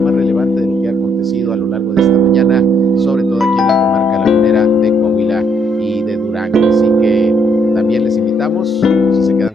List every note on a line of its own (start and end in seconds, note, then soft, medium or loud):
0.00 1.93 G3 medium
0.00 1.94 C4 medium
0.00 1.94 E4 medium
0.00 1.94 B4 medium
1.97 4.22 G3 medium
1.97 4.22 C4 medium
1.97 4.23 E4 medium
1.97 4.23 B4 medium
3.41 3.57 B5 medium
3.59 3.68 G5 medium
3.69 4.22 E5 medium
4.25 6.50 A3 medium
4.25 6.51 D4 medium
4.25 6.51 F4 medium
4.25 6.51 C5 medium
6.54 8.79 A3 medium
6.54 8.79 D4 medium
6.54 8.80 F4 medium
6.54 6.64 B4 medium
6.62 8.83 C5 medium
8.83 9.48 G3 medium
8.83 9.48 C4 medium
8.83 8.92 D#4 medium
8.83 9.48 B4 medium
8.91 9.48 E4 medium